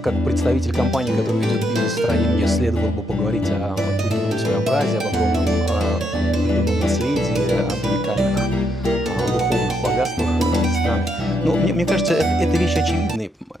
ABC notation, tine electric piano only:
X:1
M:3/4
L:1/8
Q:"Swing" 1/4=178
K:Em
V:1 name="Tine electric piano" clef=bass
E,,6 | A,,6 | E,,6 | B,,,2 F,,2 G,,2 |
A,,6 | E,,6 | E,,6 | B,,,6 |
C,,6 | B,,,6 | E,,6 | B,,,6 |
E,,6 |]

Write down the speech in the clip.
как представитель компании, который ведет бизнес в стране, мне следовало бы поговорить о культурном своеобразии, об огромном там, культурном наследии, об уникальных а, духовных богатствах э, этой страны. Но мне, мне кажется, это, это вещи очевидные.